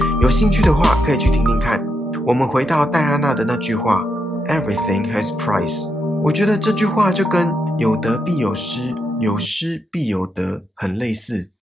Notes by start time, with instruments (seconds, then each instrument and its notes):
Already playing: 808-style bass D#1, ambient pad D#3 A#3 G4 D5, synth texture G3 D#4 D5
0.01 synth bell D6, closed hi-hat
0.22 808-style bass D#1
0.43 closed hi-hat
0.63 808-style bass D#1, synth bell A#5, kick, cross-stick, closed hi-hat
0.84 808-style bass A#1, snare, closed hi-hat
1.25 808-style bass D#1, closed hi-hat
1.46 synth bell D#6
1.67 ambient pad F3 A#3 A4 D5, synth texture A#3 A4 D5
3.32 synth bell F6
3.94 synth bell D6
4.77 synth bell A#5
4.98 ambient pad D#3 G4, synth texture D#4 G5
6.64 synth bell D6
7.25 synth bell A#5
8.08 synth bell D#6
8.28 ambient pad F3 A5, synth texture D4 A#4 A5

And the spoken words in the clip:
有兴趣的话可以去听听看。我们回到戴安娜的那句话：“Everything has price。” 我觉得这句话就跟“有得必有失，有失必有得”很类似。